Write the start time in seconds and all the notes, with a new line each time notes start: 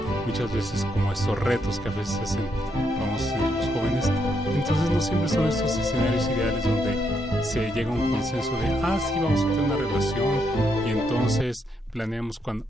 0.06 G1 G2 D4 G4 B4
0.27 G1 G2 D4 G4 B4
0.48 G1 G2 D4 B4
0.52 G4
0.71 G1 G2 D4 G4 B4
0.94 G1 G2 D4 G4 B4
1.17 G1 G2 D4 G4 B4
1.40 G1 G2 D4 G4 B4
1.62 G1 G2 D4 G4 B4
1.85 G1 G2 D4 G4 B4
2.06 G1 G2 D4 G4 B4
2.29 G1 G2 D4 G4 B4
2.52 G1 G2 D4 G4 B4
2.73 C2 C3 C4 E4 E5 G5
2.96 C2 C3 C5
3.18 C2 C3 G4
3.37 C2 C3 E4
3.60 C2 C3 C5
3.81 C2 C3 G4
4.03 G1 G2 B3 D4 B4
4.25 G1 G2 B4
4.46 G1 G2 C4 G4
4.67 G1 G2 D4
4.89 G1 G2 B4
5.10 G1 G2 G4
5.30 A1 A2 A3 C4 C5 E5
5.54 A1 A2 A4
5.73 A1 A2 E4
5.96 A1 A2 C4
6.19 A1 A2 A4
6.41 A1 A2 E4
6.63 G#1 G#2 B3 E4 E5
6.85 G#1 G#2 B4
7.08 G#1 G#2 G#4
7.30 G#1 G#2 G#4
7.52 G#1 G#2 E4
7.74 G#1 G#2 D4
7.96 C2 C3 C4 G4 E5 C6
8.17 C5 G5
8.39 G4 E5 C6
8.61 C2 C3 E4 C5 G5
8.83 G4 E5 C6
9.04 C5 G5
9.26 G1 G2 D4 G4 D5 B5
9.49 B4 G5
9.69 G4 A4 D5 B5
9.91 G1 G2 G4 B4 G5
10.12 G4 D5 B5
10.34 B4 G5
10.55 A1 A2 E4 C5 A5
10.76 A4 E5
10.97 D4 E4 C5 A5
11.19 A1 A2 C4 A4 E5